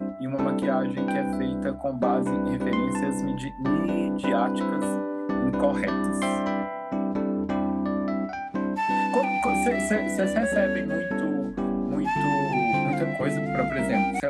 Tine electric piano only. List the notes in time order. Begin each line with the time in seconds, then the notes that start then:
Already playing: E5
0.38 G3 C4 D4 E4 A4
0.62 G3 C4 D4 E4 B4
0.97 G3 C4 D4 E4 B4
1.08 G5
1.33 E5
2.02 G3 C4 D4 E4 G4
2.25 G3 C4 D4 E4 B4
2.60 G3 C4 D4 E4 B4
2.73 C6
2.95 A5
3.65 G3 C4 D4 E4 D5
3.88 G3 C4 D4 E4 B4
4.24 G3 C4 D4 E4 B4
4.61 E4 B4 C5 E5
4.82 D4 G4 B4 D5
5.29 G3 C4 D4 E4 D5
5.53 G3 C4 D4 E4 B4
5.87 G3 C4 D4 E4 D5
6.22 C5 E5 G5 C6
6.46 B4 E5 G5 B5
6.92 G3 C4 D4 E4 G4
7.15 G3 C4 D4 E4 A4
7.49 G3 C4 D4 E4 G4
7.86 D5
8.08 E5
8.29 F#5
8.33 G5
8.54 G3 C4 D4 E4 C5
8.89 G3 C4 D4 E4 B4
9.47 G3 C4 D4 E4 G4
9.94 G3 C4 D4 E4 B4
10.52 G3 B3 C#4 E4 A4
11.10 G3 B3 C#4 E4 A4
11.57 G3 B3 C#4 E4 G4
12.15 D3 G3 C4 E4 F4 A4
12.73 D3 G3 C4 E4 F4 C5
13.20 D3 G3 C4 E4 F4 A4
13.78 G3 C4 C#4 E4 A#4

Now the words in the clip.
e uma maquiagem que é feita com base em referências midi midiáticas incorretas. Vocês recebem muito, muito, muita coisa para, por exemplo, sei